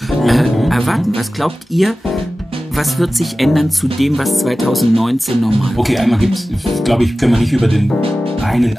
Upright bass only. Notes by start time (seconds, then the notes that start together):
0.09 D3
0.30 C#3
0.44 B2
0.67 A#2
0.80 G#2
2.05 G3
2.17 F3
2.39 E3
2.53 D#3
2.73 D3
2.86 C3
3.08 A#2
3.21 A2
3.44 F#2
5.50 C3
5.63 A#2
5.75 D3
5.85 F3
5.97 A3
6.19 G3
6.32 F3
6.53 D#3
6.66 D3
6.87 C3
7.00 A#2
7.22 C3
7.36 D3
7.57 C3
8.38 A2
8.50 C3
8.61 D#3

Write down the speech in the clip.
äh, mhm, erwarten? Mhm. Was glaubt ihr, was wird sich ändern zu dem, was 2019 normal war? Okay, einmal gibt's, glaube ich, können wir nicht über den einen